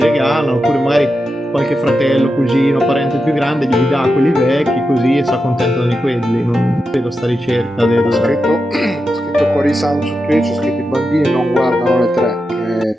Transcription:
Already playing: A#3
0.00 A#2 A#4 D5
0.33 A#3
0.64 A#4 F5
0.94 F3 D5
1.26 D4
1.58 A#4
1.87 A#2 A#4 C5
2.18 A#3
2.49 A#4
2.80 F3 F4
3.10 D4
3.42 A#4
3.72 F3 A4
4.04 C4 G4
4.35 A4
4.66 C4 F4
4.96 F4
5.28 F4 A4
5.59 F3 A4
5.91 C4
6.23 A4
6.54 C4
6.86 F4
7.17 A4
7.49 G2
7.80 A#3 A#4
7.97 A#4
8.12 D4 C5
8.43 A#3 A#4
8.75 D4
9.07 A#4
9.35 G2 D5
9.69 A#3
10.02 D4
10.32 A#3
10.63 D4
10.95 A#4
11.25 F3
11.56 C4 A#4
11.72 A#4
11.86 F4 C5
12.18 C4 A4
12.49 F4
12.81 A4

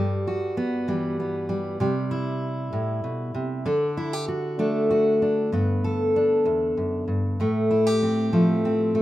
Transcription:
Already playing: G2 G3
0.27 F#4
0.57 B3
0.88 E3 G3
1.20 B3
1.49 G3
1.80 C3 G3
2.11 E4
2.73 A2
3.04 B2
3.34 C3
3.66 D3 D4
3.97 E4
4.13 G4
4.28 F#4
4.59 A3 D4
4.91 F#4
5.22 D4
5.52 G2 B3
5.84 A4
6.16 D4
6.45 E2
6.77 F#2
7.08 G2
7.40 A2 A3
7.71 E4
7.87 G4
8.03 C4
8.33 F3 A3
8.65 C4
8.95 A3

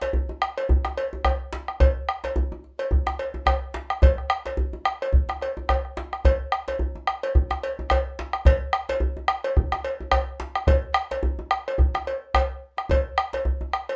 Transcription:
0.01 cowbell, djembe slap
0.13 djembe bass
0.29 djembe tone
0.42 bombo rim, djembe slap
0.58 cowbell
0.69 bombo rim, bombo low, djembe bass
0.85 bombo rim, djembe slap
0.97 cowbell
1.13 djembe tone
1.25 bombo rim, cowbell, djembe slap, djembe bass
1.53 djembe slap
1.68 bombo rim, djembe slap
1.80 bombo rim, bombo low, cowbell, djembe tone, djembe bass
2.09 bombo rim
2.24 cowbell, djembe slap
2.36 djembe bass
2.52 djembe tone
2.64 djembe slap
2.79 cowbell
2.91 bombo rim, bombo low, djembe bass
3.07 bombo rim, djembe slap
3.19 cowbell
3.34 djembe tone
3.46 bombo rim, cowbell, djembe slap, djembe bass
3.74 djembe slap
3.90 bombo rim, djembe slap
4.02 bombo low, cowbell, djembe slap, djembe tone, djembe bass
4.18 bombo rim
4.30 bombo rim
4.46 cowbell, djembe slap
4.57 djembe bass
4.73 djembe tone
4.85 bombo rim, djembe slap
5.02 cowbell
5.13 bombo low, djembe slap, djembe bass
5.29 bombo rim, djembe slap
5.41 bombo rim, cowbell, djembe slap
5.57 djembe slap, djembe tone
5.69 bombo rim, cowbell, djembe slap, djembe bass
5.85 bombo rim
5.97 bombo rim, djembe slap
6.12 bombo rim, djembe slap
6.25 bombo rim, bombo low, cowbell, djembe tone, djembe bass
6.52 bombo rim
6.68 cowbell, djembe slap
6.79 djembe bass
6.95 djembe tone
7.07 bombo rim, djembe slap
7.23 cowbell
7.35 bombo rim, bombo low, djembe bass
7.50 bombo rim, djembe slap
7.63 cowbell
7.79 djembe tone
7.90 bombo rim, cowbell, djembe slap, djembe bass
8.19 djembe slap
8.33 bombo rim, djembe slap
8.45 bombo rim, bombo low, cowbell, djembe tone, djembe bass
8.73 bombo rim
8.89 cowbell, djembe slap
9.00 djembe bass
9.17 djembe tone
9.28 bombo rim, djembe slap
9.44 cowbell
9.57 bombo rim, bombo low, djembe bass
9.72 bombo rim, djembe slap
9.84 cowbell
10.00 djembe tone
10.11 bombo rim, cowbell, djembe slap, djembe bass
10.40 djembe slap
10.55 bombo rim, djembe slap
10.67 bombo rim, bombo low, cowbell, djembe tone, djembe bass
10.94 bombo rim
11.11 cowbell, djembe slap
11.23 djembe bass
11.39 djembe tone
11.51 bombo rim, djembe slap
11.68 cowbell
11.78 bombo rim, bombo low, djembe bass
11.94 bombo rim, djembe slap
12.07 cowbell
12.34 bombo rim, cowbell, djembe slap, djembe bass
12.77 bombo rim, djembe slap
12.89 bombo low, cowbell, djembe tone, djembe bass
13.18 bombo rim
13.33 cowbell, djembe slap
13.45 djembe slap, djembe bass
13.61 djembe tone
13.73 bombo rim
13.89 cowbell

